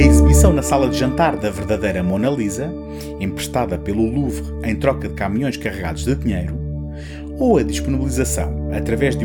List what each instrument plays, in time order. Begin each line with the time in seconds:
Already playing: synth drone D2 D3, synth texture D4 D5, ambient pad D4 A4 D5
0.53 synth drone D2 D3